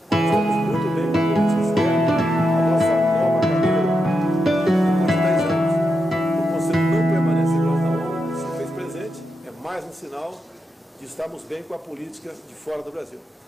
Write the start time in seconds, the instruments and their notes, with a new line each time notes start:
0.11 grand piano C#3, analog synth pad C#3 B3 E4, nylon-string guitar E3 E4, flute G#5
0.32 grand piano E3, nylon-string guitar G#3 G#4
0.53 grand piano G#3
0.73 grand piano E3, flute B5
1.14 nylon-string guitar E3 E4
1.35 grand piano G#3, nylon-string guitar G#3 G#4
1.56 grand piano C#3
1.77 analog synth pad B2 A3, grand piano B2, nylon-string guitar E3 E4, flute A5
1.97 grand piano E3
2.08 nylon-string guitar D4 D5
2.19 nylon-string guitar E3 E4, grand piano A3
2.39 grand piano E3
2.80 nylon-string guitar E3 E4
3.01 grand piano A3
3.22 grand piano B2
3.42 analog synth pad D3 F#3, grand piano D3, nylon-string guitar E3 E4, flute E5
3.63 grand piano E3, nylon-string guitar F#3 F#4
3.83 grand piano F#3
4.04 grand piano E3, flute G#5
4.46 nylon-string guitar D4 D5
4.66 grand piano F#3, nylon-string guitar F#3 F#4
4.87 grand piano D3
5.08 nylon-string guitar E3 E4
5.39 nylon-string guitar D4 D5
5.50 nylon-string guitar E3 E4
6.11 nylon-string guitar E3 E4
6.73 analog synth pad C#3 B3 E4, nylon-string guitar E3